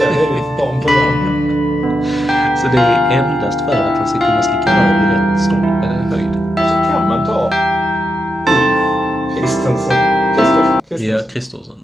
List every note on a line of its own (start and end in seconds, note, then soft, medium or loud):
0.00 0.83 D3 soft
0.00 0.87 A3 soft
0.00 0.82 A5 medium
0.87 4.64 D3 medium
0.87 2.26 B5 medium
1.83 4.68 B3 soft
2.29 2.75 G5 medium
2.77 3.69 F5 medium
3.72 4.18 E5 medium
4.21 4.66 F5 medium
4.67 8.43 E3 medium
4.67 6.53 G5 medium
5.63 8.48 E4 soft
6.57 7.49 E5 medium
7.52 8.43 G5 medium
8.47 10.33 C4 medium
8.47 9.86 A5 loud
9.43 10.34 E4 soft
9.43 10.34 G4 soft
9.90 10.36 G5 medium
10.38 10.80 C4 medium
10.38 10.80 E5 medium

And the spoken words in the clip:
Det är lite barnprogram. Så det är endast för att han ska kunna slicka röv i rätt stål, eller höjd. Alltså kan man ta Ulf Kristensson, Kristersson, Ja, Kristersson, Kristersson.